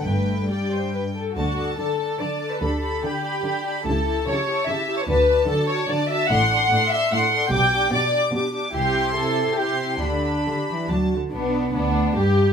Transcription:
<<
  \new Staff \with { instrumentName = "Violin section" } { \time 3/4 \key g \major \tempo 4 = 145 g''4 g''4. r8 | \key d \major a''8 a''8 a''8 a''8 a''8 a''8 | b''8 b''8 b''8 b''8 b''8 b''8 | a''8 a''8 a''8 a''8 a''8 a''8 |
a''8 a''8 a''8 a''8 a''8 a''8 | \key g \major c'''8 c'''8 c'''8 c'''8 c'''8 c'''8 | d'''8 d'''8 d'''8 d'''8 d'''8 d'''8 | c'''2 c'''4 |
b''2 a''8 r8 | b4 d'4 g'4 | }
  \new Staff \with { instrumentName = "Violin section" } { \time 3/4 \key g \major b'4 d''8 c''8 b'8 a'8 | \key d \major fis'4 a'4 d''8. b'16 | a'4 g'2 | a'4 cis''4 e''8. cis''16 |
b'4 a'8 cis''8 d''8 e''8 | \key g \major fis''4. e''8 fis''4 | g''4 d''8 r4. | g'4 a'4 g'4 |
d'2~ d'8 r8 | b4 d'4 g'4 | }
  \new Staff \with { instrumentName = "Viola section" } { \time 3/4 \key g \major a4 g4. r8 | \key d \major <d' a'>8 <d' a'>8 <d' a'>8 <d' a'>8 <d' a'>8 <d' a'>8 | <d' g'>8 <d' g'>8 <d' g'>8 <d' g'>8 <d' g'>8 <d' g'>8 | <e' g'>8 <e' g'>8 <e' g'>8 <e' g'>8 <e' g'>8 <e' g'>8 |
<d' fis'>8 <d' fis'>8 <d' fis'>8 <d' fis'>8 <d' fis'>8 <d' fis'>8 | \key g \major <d' a'>8 <d' a'>8 <d' a'>8 <d' a'>8 <d' a'>8 <d' a'>8 | <d' g'>8 <d' g'>8 <d' g'>8 <d' g'>8 <d' g'>8 <d' g'>8 | <e' g'>2 <e' g'>4 |
<d' g'>2 <d' fis'>8 r8 | b4 d'4 g'4 | }
  \new Staff \with { instrumentName = "Cello section" } { \clef bass \time 3/4 \key g \major g,2~ g,8 r8 | \key d \major d4 d4 d4 | d4 d4 d4 | cis4 cis4 cis4 |
d4 d4 d4 | \key g \major a,4 a,4 a,4 | b,4 b,4 b,4 | c2. |
d4 d8 e8 fis8 d8 | d'4 b4 g4 | }
  \new Staff \with { instrumentName = "Double bass section" } { \clef bass \time 3/4 \key g \major g,,4 r2 | \key d \major d,4 r2 | d,4 r2 | cis,4 r2 |
d,4 r2 | \key g \major a,,4 r2 | b,,4 r2 | c,4 r2 |
d,4 r4 d,8 r8 | b,,4 d,4 g,4 | }
>>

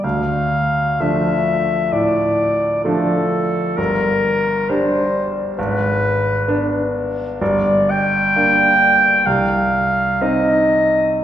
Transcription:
<<
  \new Staff \with { instrumentName = "Clarinet" } { \time 4/4 \key d \minor \tempo 4 = 65 f''4 e''4 d''4 a'4 | bes'4 c''8. r16 b'4. r8 | \key g \minor d''8 g''4. f''4 ees''4 | }
  \new Staff \with { instrumentName = "Grand piano" } { \time 4/4 \key d \minor d,4 <f a d'>4 a,4 <f a d'>4 | g,,4 <g d'>4 gis,,4 <b d'>4 | \key g \minor g,,4 <bes d'>4 c,4 <c' ees'>4 | }
>>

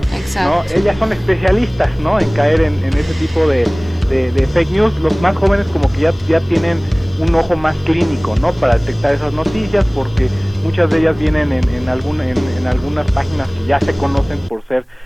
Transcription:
<<
  \new Staff \with { instrumentName = "Fingered electric bass" } { \clef bass \time 4/4 \key c \lydian \tempo 4 = 83 c,8 g,,8 c,8 ais,,8 b,,8 b,,8 a,8 fis,8 | \key a \mixolydian e,,8 e,,8 e,,8 e,,8 d,8 d,8 e,,8 e,,8 | fis,,8 fis,,8 fis,,8 fis,,8 fis,,8 fis,,8 fis,,8 ais,,8 | a,,8 a,,8 a,,8 a,,8 g,8 g,8 a,,8 e,8 |
f,,8 f,,8 f,,8 f,,8 f,,8 f,,8 f,,8 f,,8 | }
  \new DrumStaff \with { instrumentName = "Drums" } \drummode { \time 4/4 <cymc bd>8 cymc8 <cymc sn>8 cymc8 <cymc bd>8 <cymc bd>8 <cymc sn>8 <cymc bd>8 | <cymc bd>8 cymc8 <cymc sn>8 <cymc bd>8 <cymc bd>8 cymc8 <cymc sn>8 <cymc bd>16 sn16 | <cymc bd>8 cymc8 <cymc sn>8 <cymc bd>8 <cymc bd>8 cymc8 <cymc sn>8 <cymc bd>16 sn16 | <cymc bd>8 cymc8 <cymc sn>8 <cymc bd>8 <cymc bd>8 cymc8 <cymc sn>8 <cymc bd>8 |
<cymc bd>8 cymc8 <cymc sn>8 <cymc bd>8 <cymc bd>8 cymc8 <cymc sn>8 <cymc bd>8 | }
>>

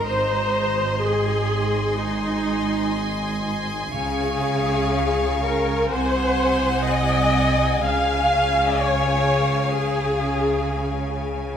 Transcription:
<<
  \new Staff \with { instrumentName = "Violin section" } { \time 4/4 \key aes \major \tempo 4 = 62 c'''1 | des'''2 aes''2~ | aes''1 | }
  \new Staff \with { instrumentName = "Violin section" } { \time 4/4 \key aes \major << { bes''4 aes''2.~ | aes''2 aes''2~ | aes''1 | } \\ { ees''1 | f''2 ges''2 | f''1 | } >> }
  \new Staff \with { instrumentName = "Viola section" } { \time 4/4 \key aes \major c''4 aes'4 ees'4. r8 | aes'4. bes'8 c''4 ees''4 | f''4 des''4 aes'4. r8 | }
  \new Staff \with { instrumentName = "Cello section" } { \clef bass \time 4/4 \key aes \major aes,1 | des2 c2 | des1 | }
  \new Staff \with { instrumentName = "Double bass section" } { \clef bass \time 4/4 \key aes \major aes,,1 | des,2 c,2 | des,1 | }
>>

